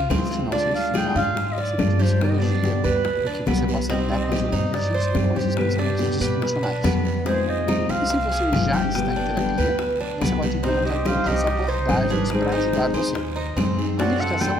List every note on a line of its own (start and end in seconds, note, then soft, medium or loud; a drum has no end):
0.09 1.10 D2 medium
0.09 0.30 C3 medium
0.09 0.30 F3 medium
0.09 0.31 G#3 medium
0.09 0.51 C4 medium
0.09 0.30 C4 medium
0.09 0.29 F4 medium
0.09 high bongo soft
0.09 low bongo medium
0.09 high conga medium
0.09 short guiro medium
0.09 claves medium
0.31 0.51 G#3 soft
0.31 0.52 C4 soft
0.31 0.51 F4 soft
0.31 high bongo soft
0.31 short guiro medium
0.51 0.72 D3 medium
0.51 0.73 G#3 medium
0.51 0.93 D4 medium
0.51 0.73 D4 medium
0.51 0.72 F4 medium
0.51 0.73 D5 loud
0.51 high bongo medium
0.51 high conga soft
0.51 long guiro medium
0.72 0.93 G#3 soft
0.72 0.94 D4 soft
0.72 0.94 F4 soft
0.72 0.98 F5 medium
0.72 high conga soft
0.93 1.14 D3 medium
0.93 1.15 G#3 medium
0.93 1.15 D4 medium
0.93 1.13 F4 medium
0.93 1.15 G#4 medium
0.93 1.17 G5 loud
0.93 high bongo medium
0.93 high conga medium
0.93 short guiro medium
0.93 claves medium
1.14 1.75 G#2 medium
1.14 1.34 G#3 soft
1.14 1.35 D4 soft
1.14 1.35 F4 medium
1.14 1.57 F4 medium
1.14 1.54 F5 loud
1.14 high bongo soft
1.14 high conga soft
1.14 short guiro medium
1.35 muted nylon-string guitar stroke medium
1.35 high bongo medium
1.35 high conga soft
1.35 long guiro medium
1.52 1.62 D#5 medium
1.58 1.99 D5 medium
1.58 2.03 D5 loud
1.58 high bongo soft
1.58 high conga soft
1.77 2.78 G2 medium
1.77 1.98 D3 medium
1.77 1.99 G#3 medium
1.77 1.99 D4 medium
1.77 1.98 F4 medium
1.77 high bongo soft
1.77 low bongo medium
1.77 high conga medium
1.77 short guiro medium
1.77 claves medium
1.99 2.21 G#3 soft
1.99 2.21 D4 soft
1.99 2.20 F4 soft
1.99 2.41 G4 medium
1.99 2.25 C5 medium
1.99 high bongo soft
1.99 high conga medium
1.99 short guiro medium
2.20 2.41 B2 medium
2.20 2.42 D3 medium
2.20 2.42 G3 medium
2.20 2.41 B3 medium
2.20 2.40 G4 medium
2.20 2.31 D5 medium
2.20 high bongo medium
2.20 high conga soft
2.20 long guiro medium
2.20 claves medium
2.30 2.41 D#5 medium
2.39 2.63 B3 soft
2.39 2.83 D4 medium
2.39 2.62 G4 soft
2.39 3.07 D5 medium
2.39 high conga soft
2.43 2.63 G3 soft
2.63 2.83 B2 medium
2.63 2.83 D3 medium
2.63 2.84 G3 medium
2.63 2.84 B3 medium
2.63 2.83 G4 medium
2.63 high bongo medium
2.63 high conga medium
2.63 short guiro medium
2.84 3.44 D2 medium
2.84 3.04 G3 soft
2.84 3.05 B3 soft
2.84 3.05 G4 soft
2.84 3.25 B4 medium
2.84 high bongo soft
2.84 high conga soft
2.84 short guiro medium
2.84 claves medium
3.05 muted nylon-string guitar stroke medium
3.05 high bongo medium
3.05 high conga soft
3.05 long guiro medium
3.26 3.47 D4 medium
3.26 high bongo soft
3.26 high conga soft
3.46 4.47 C2 medium
3.46 3.67 B2 medium
3.46 3.67 D3 medium
3.46 3.68 G3 medium
3.46 3.89 B3 medium
3.46 3.67 B3 medium
3.46 3.66 G4 medium
3.46 high bongo soft
3.46 low bongo medium
3.46 high conga medium
3.46 short guiro medium
3.46 claves medium
3.68 3.89 G3 soft
3.68 3.89 B3 soft
3.68 3.88 G4 soft
3.68 high bongo soft
3.68 short guiro medium
3.88 4.09 C3 medium
3.88 4.10 D#3 medium
3.88 4.10 G3 medium
3.88 4.31 C4 medium
3.88 4.10 C4 medium
3.88 4.09 G4 medium
3.88 4.00 D#5 medium
3.88 high bongo medium
3.88 high conga soft
3.88 long guiro medium
4.10 4.31 G3 soft
4.10 4.31 C4 soft
4.10 4.31 G4 soft
4.10 4.70 D#5 medium
4.10 high conga soft
4.30 4.51 C3 medium
4.30 4.52 D#3 medium
4.30 4.52 G3 medium
4.30 4.51 C4 medium
4.30 4.52 G4 medium
4.30 4.50 G4 medium
4.30 high bongo medium
4.30 high conga medium
4.30 short guiro medium
4.30 claves medium
4.51 5.12 G2 medium
4.51 4.72 G3 soft
4.51 4.72 C4 soft
4.51 4.94 D#4 medium
4.51 4.72 G4 soft
4.51 high bongo soft
4.51 high conga soft
4.51 short guiro medium
4.72 5.39 D5 medium
4.72 muted nylon-string guitar stroke medium
4.72 high bongo medium
4.72 high conga soft
4.72 long guiro medium
4.94 5.36 C5 medium
4.94 high bongo soft
4.94 high conga soft
5.14 6.15 G2 medium
5.14 5.35 C3 medium
5.14 5.35 D#3 medium
5.14 5.36 G3 medium
5.14 5.35 C4 medium
5.14 5.34 G4 medium
5.14 high bongo soft
5.14 low bongo medium
5.14 high conga medium
5.14 short guiro medium
5.14 claves medium
5.35 5.56 G3 soft
5.35 5.57 C4 soft
5.35 5.57 G4 soft
5.35 5.78 G4 medium
5.35 5.57 C5 medium
5.35 high bongo soft
5.35 high conga medium
5.35 short guiro medium
5.56 5.77 B2 medium
5.56 5.78 D3 medium
5.56 5.78 G3 medium
5.56 5.77 B3 medium
5.56 5.76 G4 medium
5.56 5.81 B4 medium
5.56 high bongo medium
5.56 high conga soft
5.56 long guiro medium
5.56 claves medium
5.77 5.99 G3 soft
5.77 5.99 B3 soft
5.77 6.20 D4 medium
5.77 5.99 G4 soft
5.77 6.21 G4 medium
5.77 high conga soft
5.99 6.20 B2 medium
5.99 6.20 D3 medium
5.99 6.21 G3 medium
5.99 6.19 B3 medium
5.99 6.19 G4 medium
5.99 high bongo medium
5.99 high conga medium
5.99 short guiro medium
6.20 6.80 B2 medium
6.20 6.41 G3 soft
6.20 6.41 B3 soft
6.20 6.41 G4 soft
6.20 6.45 G4 medium
6.20 6.62 B4 medium
6.20 high bongo soft
6.20 high conga soft
6.20 short guiro medium
6.20 claves medium
6.41 7.06 B4 medium
6.41 muted nylon-string guitar stroke medium
6.41 high bongo medium
6.41 high conga soft
6.41 long guiro medium
6.63 6.84 D4 medium
6.63 high bongo soft
6.63 high conga soft
6.83 7.84 F2 medium
6.83 7.04 B2 medium
6.83 7.04 D3 medium
6.83 7.05 G3 medium
6.83 7.25 B3 medium
6.83 7.04 B3 medium
6.83 7.02 G4 medium
6.83 high bongo soft
6.83 low bongo medium
6.83 high conga medium
6.83 short guiro medium
6.83 claves medium
7.04 7.25 G3 soft
7.04 7.26 B3 soft
7.04 7.25 G4 soft
7.04 high bongo soft
7.04 short guiro medium
7.24 7.46 C3 medium
7.24 7.46 D#3 medium
7.24 7.46 G#3 medium
7.24 7.67 G#3 medium
7.24 7.46 C4 medium
7.24 7.44 F4 medium
7.24 7.51 C5 medium
7.24 high bongo medium
7.24 high conga soft
7.24 long guiro medium
7.46 7.67 G#3 soft
7.46 7.68 C4 soft
7.46 7.67 F4 soft
7.46 7.92 D#5 loud
7.46 high conga soft
7.67 7.88 C3 medium
7.67 7.88 D#3 medium
7.67 7.89 G#3 medium
7.67 7.89 C4 medium
7.67 7.89 D#4 medium
7.67 7.88 F4 medium
7.67 high bongo medium
7.67 high conga medium
7.67 short guiro medium
7.67 claves medium
7.89 8.49 C2 medium
7.89 8.10 G#3 soft
7.89 8.31 C4 medium
7.89 8.10 C4 soft
7.89 8.10 F4 soft
7.89 8.77 F5 loud
7.89 high bongo soft
7.89 high conga soft
7.89 short guiro medium
8.10 muted nylon-string guitar stroke medium
8.10 high bongo medium
8.10 high conga soft
8.10 long guiro medium
8.31 8.73 G#4 medium
8.31 high bongo soft
8.31 high conga soft
8.51 9.52 G1 medium
8.51 8.72 C3 medium
8.51 8.73 D#3 medium
8.51 8.73 G#3 medium
8.51 8.73 C4 medium
8.51 8.72 F4 medium
8.51 high bongo soft
8.51 low bongo medium
8.51 high conga medium
8.51 short guiro medium
8.51 claves medium
8.73 8.95 G#3 soft
8.73 8.95 C4 soft
8.73 8.94 F4 soft
8.73 9.14 G4 medium
8.73 10.22 G5 loud
8.73 high bongo soft
8.73 high conga medium
8.73 short guiro medium
8.94 9.15 B2 medium
8.94 9.15 D3 medium
8.94 9.16 G3 medium
8.94 9.16 B3 medium
8.94 9.14 G4 medium
8.94 high bongo medium
8.94 high conga soft
8.94 long guiro medium
8.94 claves medium
9.15 9.36 G3 soft
9.15 9.37 B3 soft
9.15 9.57 D4 medium
9.15 9.36 G4 soft
9.15 high conga soft
9.36 9.57 B2 medium
9.36 9.57 D3 medium
9.36 9.57 G3 medium
9.36 9.58 B3 medium
9.36 9.57 G4 medium
9.36 high bongo medium
9.36 high conga medium
9.36 short guiro medium
9.58 10.17 D2 medium
9.58 9.79 G3 soft
9.58 9.79 B3 soft
9.58 9.78 G4 medium
9.58 9.99 B4 medium
9.58 high bongo soft
9.58 high conga soft
9.58 short guiro medium
9.58 claves medium
9.79 muted nylon-string guitar stroke medium
9.79 high bongo medium
9.79 high conga soft
9.79 long guiro medium
10.00 10.21 D4 medium
10.00 high bongo soft
10.00 high conga soft
10.21 11.20 C2 medium
10.21 10.41 B2 medium
10.21 10.42 D3 medium
10.21 10.42 G3 medium
10.21 10.62 B3 medium
10.21 10.42 B3 medium
10.21 10.42 G4 medium
10.21 high bongo soft
10.21 low bongo medium
10.21 high conga medium
10.21 short guiro medium
10.21 claves medium
10.43 10.63 G3 soft
10.43 10.63 B3 soft
10.43 10.63 G4 soft
10.43 high bongo soft
10.43 short guiro medium
10.63 10.83 C3 medium
10.63 10.84 D#3 medium
10.63 10.84 G3 medium
10.63 11.04 C4 medium
10.63 10.84 C4 medium
10.63 10.83 D#4 medium
10.63 10.83 G4 medium
10.63 10.83 C5 loud
10.63 high bongo medium
10.63 high conga soft
10.63 long guiro medium
10.84 11.05 G3 soft
10.84 11.05 C4 soft
10.84 11.04 G4 soft
10.84 11.06 G4 medium
10.84 11.08 D#5 medium
10.84 high conga soft
11.05 11.25 C3 medium
11.05 11.26 D#3 medium
11.05 11.26 G3 medium
11.05 11.26 C4 medium
11.05 11.26 G4 medium
11.05 11.25 G4 medium
11.05 11.28 C5 medium
11.05 11.29 F5 loud
11.05 high bongo medium
11.05 high conga medium
11.05 short guiro medium
11.05 claves medium
11.26 11.85 C2 medium
11.26 11.48 G3 soft
11.26 11.47 C4 soft
11.26 11.67 D#4 medium
11.26 11.46 G4 medium
11.26 11.70 G4 medium
11.26 11.71 D#5 loud
11.26 high bongo soft
11.26 high conga soft
11.26 short guiro medium
11.47 muted nylon-string guitar stroke medium
11.47 high bongo medium
11.47 high conga soft
11.47 long guiro medium
11.67 12.13 D#4 medium
11.67 12.09 C5 medium
11.67 12.14 C5 medium
11.67 high bongo soft
11.67 high conga soft
11.89 12.88 G#1 medium
11.89 12.09 C3 medium
11.89 12.10 D#3 medium
11.89 12.10 G3 medium
11.89 12.11 C4 medium
11.89 12.09 G4 medium
11.89 high bongo soft
11.89 low bongo medium
11.89 high conga medium
11.89 short guiro medium
11.89 claves medium
12.10 12.32 G3 soft
12.10 12.31 C4 soft
12.10 12.32 D4 medium
12.10 12.30 G4 soft
12.10 12.51 G#4 medium
12.10 12.32 B4 medium
12.10 high bongo soft
12.10 high conga medium
12.10 short guiro medium
12.30 12.52 D#3 medium
12.30 12.52 G#3 medium
12.30 12.52 C4 medium
12.30 13.12 D#4 medium
12.30 12.52 D#4 medium
12.30 12.51 G#4 medium
12.30 high bongo medium
12.30 high conga soft
12.30 long guiro medium
12.30 claves medium
12.34 13.13 C5 medium
12.52 12.74 C4 soft
12.52 12.93 D#4 medium
12.52 12.73 D#4 soft
12.52 12.72 G#4 soft
12.52 high conga soft
12.73 12.94 D#3 medium
12.73 12.94 G#3 medium
12.73 12.94 C4 medium
12.73 12.94 D#4 medium
12.73 12.93 G#4 medium
12.73 high bongo medium
12.73 high conga medium
12.73 short guiro medium
12.93 13.53 D#2 medium
12.93 13.16 C4 soft
12.93 13.15 D#4 soft
12.93 13.15 G#4 soft
12.93 13.35 C5 medium
12.93 high bongo soft
12.93 high conga soft
12.93 short guiro medium
12.93 claves medium
13.15 muted nylon-string guitar stroke medium
13.15 high bongo medium
13.15 high conga soft
13.15 long guiro medium
13.36 13.56 D#4 medium
13.36 high bongo soft
13.36 high conga soft
13.56 14.55 F#2 medium
13.56 13.77 D#3 medium
13.56 13.77 G#3 medium
13.56 13.98 C4 medium
13.56 13.78 C4 medium
13.56 13.78 D#4 medium
13.56 13.78 G#4 medium
13.56 high bongo soft
13.56 low bongo medium
13.56 high conga medium
13.56 short guiro medium
13.56 claves medium
13.79 14.00 C4 soft
13.79 13.99 D#4 soft
13.79 13.99 G#4 soft
13.79 high bongo soft
13.79 short guiro medium
13.98 14.19 C3 medium
13.98 14.19 F#3 medium
13.98 14.20 A3 medium
13.98 14.40 C4 medium
13.98 14.20 D4 medium
13.98 14.22 F#4 medium
13.98 14.18 F#4 medium
13.98 14.22 D5 loud
13.98 high bongo medium
13.98 high conga soft
13.98 long guiro medium
14.20 14.41 A3 soft
14.20 14.41 D4 soft
14.20 14.40 F#4 soft
14.20 14.42 A4 medium
14.20 14.42 F#5 loud
14.20 high conga soft
14.40 14.59 C3 medium
14.40 14.59 F#3 medium
14.40 14.59 A3 medium
14.40 14.59 D4 medium
14.40 14.59 F#4 medium
14.40 14.59 A4 medium
14.40 14.59 C5 medium
14.40 14.59 G5 loud
14.40 high bongo medium
14.40 high conga medium
14.40 short guiro medium
14.40 claves medium